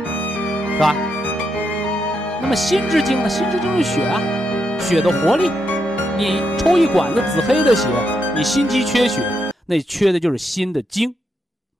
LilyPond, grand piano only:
\new Staff \with { instrumentName = "Grand piano" } { \time 4/4 \key ees \major \tempo 4 = 101 ees,8 <bes ees' g'>8 <bes ees' g'>8 <bes ees' g'>8 ees,8 <aes ees' aes'>8 <aes ees' aes'>8 <aes ees' aes'>8 | ees,8 <bes ees' g'>8 <bes ees' g'>8 <bes ees' g'>8 bes,8 <bes ees' g'>8 <bes ees' g'>8 <bes ees' g'>8 | \key aes \major bes,,8 <des' ees' g'>8 <des' ees' g'>8 <des' ees' g'>8 ees,8 <des' ees' g'>8 <des' ees' g'>8 <des' ees' g'>8 | c,8 <c' ees' aes'>8 <c' ees' aes'>8 <c' ees' aes'>8 c,8 <c' ees' aes'>8 <c' ees' aes'>8 <c' ees' aes'>8 | }